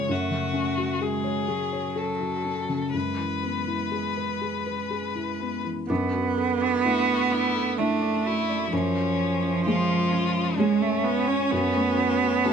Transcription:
Already playing: C#3 G#3 C#4 F4 G#4 C#5
0.09 F#2 A3 F#4
0.31 C#3
0.53 C#4
0.78 F#4
1.01 G#3 G#4
1.24 C#5
1.48 F#3 G#4
1.73 C#5
1.96 A4
2.20 F#4
2.45 C#4
2.69 C#3
2.94 F#2 G#3 B4
3.18 E3
3.43 B3
3.68 E4
3.91 G#4
4.17 B4
4.41 G#4
4.66 B4
4.90 G#4
5.15 E4
5.40 B3
5.65 E3
5.88 F#2 B3 D4
6.14 F#4
6.37 A4
6.61 D4
6.85 A3 D4 E4 F#4
7.31 D4 E4
7.55 A4
7.78 A3 D4 E4 D5
8.02 D4
8.25 E4 F#4
8.49 D5
8.71 F#2 F3 C#4
8.96 F4
9.19 G#5
9.42 C#4
9.66 G#3 C#4 F4 G#4
10.12 C#4
10.57 G#3 C#4 G#4 C#5
10.82 A3 C#4
11.04 B3 F4
11.28 C#4 C#5
11.51 F#2 B3 F#4
11.76 A3
11.98 C#5
12.21 F#4
12.44 A3 C#4 F#4 A4

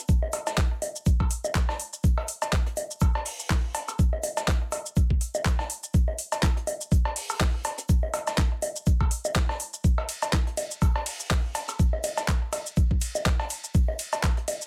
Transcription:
0.09 kick, shaker
0.23 low woodblock
0.33 open hi-hat, cowbell, high bongo, shaker
0.47 snare, cowbell, low woodblock, shaker
0.57 kick, snare, clap, shaker
0.82 open hi-hat, high bongo, shaker
0.96 shaker
1.06 kick, shaker
1.20 kick, cowbell
1.30 open hi-hat, shaker
1.44 high bongo, shaker
1.55 kick, snare, clap, shaker
1.69 snare, cowbell
1.79 open hi-hat, shaker
1.93 shaker
2.04 kick, shaker
2.18 cowbell, low woodblock
2.28 open hi-hat, shaker
2.42 closed hi-hat, cowbell, low woodblock, shaker
2.52 kick, snare, clap, shaker
2.66 closed hi-hat
2.77 open hi-hat, high bongo, shaker
2.91 shaker
3.00 kick, cowbell, shaker
3.15 cowbell
3.25 open hi-hat
3.40 shaker
3.50 kick, snare, clap, shaker
3.75 open hi-hat, cowbell, shaker
3.88 closed hi-hat, cowbell, shaker
3.99 kick, shaker
4.13 low woodblock
4.23 open hi-hat, high bongo, shaker
4.37 snare, cowbell, low woodblock, shaker
4.48 kick, snare, clap, shaker
4.72 open hi-hat, cowbell, high bongo, shaker
4.86 shaker
4.96 kick, shaker
5.10 kick
5.21 open hi-hat, shaker
5.35 high bongo, shaker
5.45 kick, snare, clap, shaker
5.59 snare, cowbell
5.70 open hi-hat, shaker
5.84 shaker
5.94 kick, shaker
6.08 low woodblock
6.18 open hi-hat, shaker
6.32 closed hi-hat, cowbell, low woodblock, shaker
6.43 kick, snare, clap, cowbell, shaker
6.57 closed hi-hat
6.67 open hi-hat, high bongo, shaker
6.81 shaker
6.92 kick, shaker
7.05 cowbell
7.16 open hi-hat
7.30 cowbell, shaker
7.40 kick, snare, clap, shaker
7.64 open hi-hat, cowbell, shaker
7.78 closed hi-hat, shaker
7.89 kick, shaker
8.03 low woodblock
8.14 open hi-hat, cowbell, high bongo, shaker
8.27 snare, cowbell, low woodblock, shaker
8.38 kick, snare, clap, shaker
8.62 open hi-hat, high bongo, shaker
8.76 shaker
8.87 kick, shaker
9.01 kick, cowbell
9.11 open hi-hat, shaker
9.25 high bongo, shaker
9.35 kick, snare, clap, shaker
9.49 snare, cowbell
9.60 open hi-hat, shaker
9.74 shaker
9.84 kick, shaker
9.98 cowbell, low woodblock
10.09 open hi-hat, ride, shaker
10.22 closed hi-hat, cowbell, low woodblock, shaker
10.33 kick, snare, clap, shaker
10.47 closed hi-hat
10.57 open hi-hat, ride, high bongo, shaker
10.71 shaker
10.82 kick, cowbell, shaker
10.96 cowbell
11.06 open hi-hat, ride
11.20 shaker
11.31 kick, snare, clap, shaker
11.55 open hi-hat, ride, cowbell, shaker
11.68 closed hi-hat, cowbell, shaker
11.79 kick, shaker
11.93 low woodblock
12.04 open hi-hat, ride, high bongo, shaker
12.17 snare, cowbell, low woodblock, shaker
12.28 kick, snare, clap, shaker
12.53 open hi-hat, ride, cowbell, high bongo, shaker
12.66 shaker
12.77 kick, shaker
12.91 kick
13.01 open hi-hat, ride, shaker
13.15 high bongo, shaker
13.26 kick, snare, clap, shaker
13.39 snare, cowbell
13.49 open hi-hat, ride, shaker
13.64 shaker
13.75 kick, shaker
13.88 low woodblock
13.99 open hi-hat, ride, shaker
14.13 closed hi-hat, cowbell, low woodblock, shaker
14.23 kick, snare, clap, cowbell, shaker
14.37 closed hi-hat
14.48 open hi-hat, ride, high bongo, shaker
14.62 shaker

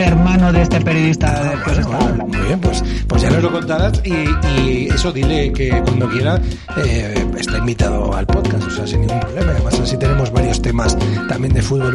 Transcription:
0.05 G#1 F#3 A#3 C4 F4 F#4 C5 F5, kick, closed hi-hat
0.24 muted clean electric guitar stroke
0.38 muted clean electric guitar stroke, closed hi-hat
0.54 C2 F#3 A#3 C4 F4 F#4 C5 F5, kick
0.71 G#2, muted clean electric guitar stroke, snare, closed hi-hat
0.89 F#4 C5 F5
1.04 G#2, muted clean electric guitar stroke, snare, closed hi-hat
1.21 G#2, muted clean electric guitar stroke, kick
1.36 muted clean electric guitar stroke, closed hi-hat
1.53 D#2 F#4 C5 F5, snare
1.68 D#2, kick, closed hi-hat
1.86 muted clean electric guitar stroke, snare
1.99 G#1 F#3 A#3 C4 F4, snare, closed hi-hat
2.18 muted clean electric guitar stroke
2.33 G1 F#4 C5 F5, closed hi-hat
2.50 muted clean electric guitar stroke, snare
2.64 G#1 F#3 A#3 C4 F4 F#4 C5 F5, kick, closed hi-hat
2.82 muted clean electric guitar stroke
2.97 muted clean electric guitar stroke, closed hi-hat
3.14 C2 F#3 A#3 C4 F4 F#4 C5 F5, kick
3.30 G#2, muted clean electric guitar stroke, snare, closed hi-hat
3.47 F#4 C5 F5
3.62 G#2, muted clean electric guitar stroke, closed hi-hat
3.79 G#2, muted clean electric guitar stroke, kick
3.94 kick, closed hi-hat
4.10 D#2 F#3 F4 C5, muted clean electric guitar stroke, snare
4.26 D#2 F#4 C5 F5, kick, closed hi-hat
4.43 F#3 F4 C5, muted clean electric guitar stroke, kick, snare
4.57 G#1 F#3 A#3 C4 F4, muted clean electric guitar stroke, snare, closed hi-hat
4.75 muted clean electric guitar stroke
4.90 G1 F#4 C5 F5, kick, open hi-hat
5.07 muted clean electric guitar stroke, snare
5.22 G#1 F#3 A#3 C4 F4 F#4 C5 F5, kick, closed hi-hat
5.39 muted clean electric guitar stroke
5.54 muted clean electric guitar stroke, closed hi-hat
5.70 C2 F#3 A#3 C4 F4 F#4 C5 F5, kick
5.87 G#2, snare, closed hi-hat
6.03 F#4 C5 F5
6.19 G#2, muted clean electric guitar stroke, snare, closed hi-hat
6.36 muted clean electric guitar stroke, kick
6.51 muted clean electric guitar stroke, closed hi-hat
6.68 D#2 F#4 C5 F5, snare
6.84 D#2, muted clean electric guitar stroke, kick, closed hi-hat
7.01 muted clean electric guitar stroke, snare
7.15 G#1 F#3 A#3 C4 F4, snare, closed hi-hat
7.33 muted clean electric guitar stroke
7.47 G1 F#4 C5 F5, closed hi-hat
7.65 muted clean electric guitar stroke, snare
7.80 G#1 F#3 A#3 C4 F4 F#4 C5 F5, kick, closed hi-hat
7.97 muted clean electric guitar stroke
8.12 muted clean electric guitar stroke, closed hi-hat
8.28 C2 F#3 A#3 C4 F4 F#4 C5 F5, kick
8.43 G#2, muted clean electric guitar stroke, snare, closed hi-hat
8.61 F#4 C5 F5
8.76 G#2 G#4, muted clean electric guitar stroke, closed hi-hat
8.94 G#2 A#4, muted clean electric guitar stroke, kick
9.09 F#4 C5 F5, closed hi-hat
9.26 D#2, muted clean electric guitar stroke, snare
9.40 D#2 F#4 C5 F5, kick, closed hi-hat
9.58 muted clean electric guitar stroke, kick, snare
9.71 G#1 F#3 A#3 C4 F4 D#5, muted clean electric guitar stroke, snare, closed hi-hat
9.89 D#5, muted clean electric guitar stroke
10.04 G1 F#4 C5 F5, kick, closed hi-hat
10.22 muted clean electric guitar stroke, snare
10.36 G#1 F#3 A#3 C4 F4 F#4 C5 F5, kick, closed hi-hat
10.54 muted clean electric guitar stroke
10.68 muted clean electric guitar stroke, closed hi-hat
10.85 C2 F#3 A#3 B3 F4 F#4 C5 F5, kick
10.92 C4
11.00 G#2, muted clean electric guitar stroke, snare, closed hi-hat
11.17 F#4 C5 F5
11.32 G#2, muted clean electric guitar stroke, snare, closed hi-hat
11.50 G#2, muted clean electric guitar stroke, kick
11.64 muted clean electric guitar stroke, closed hi-hat
11.80 D#2 F#4 C5 F5, snare

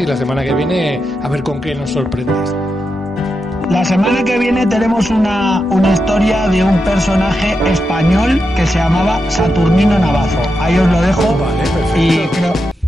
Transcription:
Already playing: D3 D4 F#4 B4
0.04 A3 B3 F#4
0.48 F#3 A3 B3 D4 F#4 A4
0.93 A3 B3 F#4
1.82 A3 B3 F#4
2.27 G2 D3 G3 B3 D4 G4 B4
3.16 G2 D3 G3 B3 D4 G4
3.60 G3 B3 D4 G4
4.05 G3 B3 D4 G4 B4
4.49 G3 B3 D4 G4
5.39 G3 B3 D4 G4
5.83 F#1 F#3 A3 D4 E4 F#4 E5 D6
6.72 F#3 A3 D4 E4
7.16 F#1 A3 D4 E4
7.60 F#3 A3 D4 E4 A4 F#5
8.05 B1 A3 D4 E4
8.94 G1 A3 D4 E4
9.38 A1 A2 D3 A3 D4 F#4 A4 D6
10.29 A2 D3 A3 D4 F#4
10.73 A1 A3 D4 F#4
11.17 A1 A2 E3 G3 C#4 G4 A4 G5 C#6, snare
11.21 E4
11.63 G3 C#4 E4, snare
12.09 snare
12.32 snare
12.53 A1 G3 C#4 E4, snare

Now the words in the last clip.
y la semana que viene a ver con qué nos sorprendes. La semana que viene tenemos una, una historia de un personaje español que se llamaba Saturnino Navazo. Ahí os lo dejo. Vale, perfecto. Y creo,